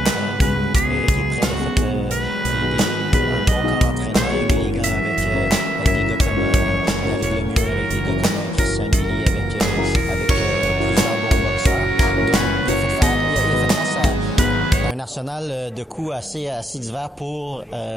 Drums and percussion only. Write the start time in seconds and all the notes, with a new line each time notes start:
0.06 snare, clap, closed hi-hat
0.40 kick, closed hi-hat
0.75 kick, closed hi-hat
1.08 kick, closed hi-hat
1.43 snare, clap, closed hi-hat
1.77 kick, closed hi-hat
2.11 closed hi-hat
2.45 closed hi-hat
2.79 snare, clap, closed hi-hat
3.13 kick, closed hi-hat
3.47 kick, closed hi-hat
3.81 kick, closed hi-hat
4.15 snare, clap, closed hi-hat
4.50 kick, closed hi-hat
4.84 closed hi-hat
5.18 closed hi-hat
5.52 snare, clap, closed hi-hat
5.86 kick, closed hi-hat
6.20 kick, closed hi-hat
6.54 kick, closed hi-hat
6.88 snare, clap, closed hi-hat
7.22 closed hi-hat
7.56 kick, closed hi-hat
7.90 closed hi-hat
8.24 snare, clap, closed hi-hat, tambourine
8.58 kick, closed hi-hat
8.93 kick, closed hi-hat
9.26 kick, closed hi-hat
9.61 snare, clap, closed hi-hat, tambourine
9.95 kick, open hi-hat
10.29 kick, crash
10.63 closed hi-hat
10.97 snare, clap, closed hi-hat, tambourine
11.31 kick, closed hi-hat
11.65 kick, closed hi-hat
11.99 kick, closed hi-hat
12.34 snare, clap, closed hi-hat, tambourine
12.68 closed hi-hat
13.02 kick, closed hi-hat
13.36 closed hi-hat
13.70 snare, clap, closed hi-hat, tambourine
14.04 kick, closed hi-hat
14.38 kick, closed hi-hat
14.72 kick, closed hi-hat